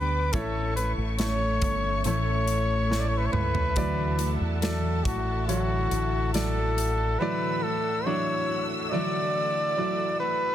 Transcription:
Already playing: D2 G3 B3 D4 G4 B4 D5 G5 D6
0.32 A1 A2 E3 A3 C#4 E4 A4 C#5 E5 C#6, kick, closed hi-hat
0.76 A3 C#4 E4 A4 B4, closed hi-hat
0.98 A1
1.19 A3 C#4 E4 A4 C#5, snare, closed hi-hat
1.62 G1, kick, closed hi-hat
2.04 A1 A2 E3 A3 C#4 E4 A4 C#5, closed hi-hat
2.48 closed hi-hat
2.90 A3 C#4 E4 A4 C#5, snare
3.00 D5
3.09 C#5
3.17 B4
3.26 C#5
3.33 C#2 B4, mid tom
3.55 floor tom
3.76 D2 A2 D3 E3 F#3 A3 E4 F#4 D5 F#5 A5, kick, closed hi-hat
4.19 A3 E4 F#4, closed hi-hat
4.41 E2
4.61 E3 F#3 A3 E4 F#4 A4 D5, snare, closed hi-hat
5.04 A1 F#4, kick, closed hi-hat
5.48 D3 E3 F#3 A3 E4 F#4 C#5, closed hi-hat
5.91 A1, closed hi-hat
6.34 E3 F#3 A3 E4 F#4 A4 D5, snare, closed hi-hat
6.78 closed hi-hat
7.19 A2 D3 E3 F#3 A3 E4 F#4 B4 D5 E6
7.62 A3 E4 F#4 A4
8.05 E3 F#3 A3 D4 E4 F#4 C#5
8.48 A3 E4 F#4
8.91 D3 E3 F#3 A3 E4 F#4 D5
9.77 E3 F#3 A3 E4 F#4 D5
10.20 A3 E4 F#4 B4

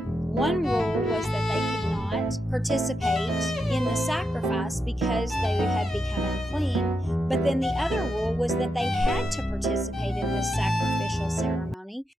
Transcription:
0.06 E1
0.37 G#3 B3 E4
0.64 G#1 F#4
0.80 E4
0.94 G#3 B3 F#4
1.05 E4
1.23 A1 A4
1.53 A3 C4 E4
1.82 E2
1.97 F#1
2.11 G1 A3 C4 E4
2.26 A1
2.39 A1
2.69 A3 C4 E4
2.98 E2 F#5
3.16 E5
3.28 A3 C4 E4 D#5
3.56 A1 C5
3.85 A3 C4 E4
4.14 E2
4.43 A3 C4 G4
4.71 B1
5.01 F#3 B3 D#4
5.30 F#2 A5
5.45 G5
5.59 F#3 B3 D#4 F#5
5.89 B1 D#5
6.17 F#3 B3 D#4
6.46 F#2
6.75 F#3 B3 F#4
7.04 E2
7.33 G3 B3 E4
7.62 B1 F#5
7.73 F#5
7.79 E5
7.90 G3 B3 E4 D#5
8.19 E2
8.49 G3 B3 E4
8.77 G2 G5
8.94 F#5
9.06 G3 B3 E4 E5
9.35 C2
9.64 G3 C4 E4
9.93 A#1 G5
10.04 G5
10.09 F#5
10.22 G3 C4 E4 G5
10.51 A1 A5
10.80 A3 C4 E4
11.08 E2
11.37 A3 C4 E4
11.67 A1

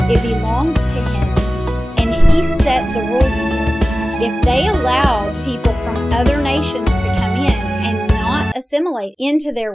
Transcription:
Already playing: B1 B2 F#3 B3 D#4 F#4 B4 D#5 F#5 D#6
0.00 floor tom
0.14 F#3 B3 D#4 F#4 B4 D#5, kick, snare, shaker
0.45 B3 D#4 F#4, shaker
0.60 shaker
0.75 B1 B2 F#3 B3 D#4 F#4 B4 D#5, kick, floor tom, shaker
1.05 B4, shaker
1.21 floor tom, shaker
1.35 F#3 B3 D#4 F#4 B4 D#5, kick, snare, shaker
1.67 B3 D#4 F#4 B4, shaker
1.83 shaker
1.97 C#2 C#3 E3 G#3 C#4 E4 G#4 C#5 E5 C#6, kick, floor tom, shaker
2.28 C#2 G#4, shaker
2.44 shaker
2.58 E3 G#3 C#4 E4 C#5 D#5 G#5, kick, snare, shaker
2.66 F#3 F#5
2.73 G#3 G#5
2.90 shaker
3.20 C#2 C#3 E3 A3 C#4 E4 C#5 E5 A5, kick, floor tom, shaker
3.50 A4, shaker
3.66 floor tom, shaker
3.81 E3 A3 C#4 E4 C#5 E5 A5, kick, snare, shaker
4.12 G#3 G#5, shaker
4.28 shaker
4.42 D#2 D#3 F#3 B3 D#4 F#4 B4 D#5 F#5 D#6, kick, floor tom, shaker
4.47 F#3
4.73 D#2 D#3 F#4 D#5, shaker
4.89 shaker
5.03 D#3 F#3 B3 D#4 F#4 B4 F#5, kick, snare, shaker
5.33 B3 D#4 F#4, shaker
5.64 E2 B2 E3 G#3 B3 E4 G#4 B4 E5 G#5 E6, kick, floor tom, shaker
5.95 G#4, shaker
6.10 floor tom, shaker
6.25 E3 G#3 B3 E4 G#4 B4 E5, kick, snare, shaker
6.56 G#4, shaker
6.72 shaker
6.86 F#1 F#2 C#3 F#3 A3 C#4 F#4 A4 C#5 F#5 C#6, kick, floor tom, shaker
7.17 F#2 A4, shaker
7.34 shaker
7.47 F#3 C#4 F#4 B4 G#5, kick, snare, shaker
7.53 G#3
7.78 F#3 C#4 F#4, shaker
8.09 F#2 C#3 F#3 A3 C#4 F#4 A4 C#5 A5, kick, floor tom, shaker
8.40 A4, shaker

